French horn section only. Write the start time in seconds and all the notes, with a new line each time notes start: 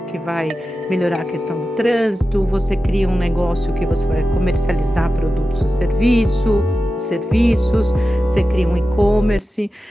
Already playing: C#3 E3 A3 F#4 A4
0.50 D3 B3 F#4 A4
2.21 E3 B3 D4 F#4 G4
5.61 A3 C#4 A4
7.31 D3 C#4 B4
9.01 E3 G3 D4 B4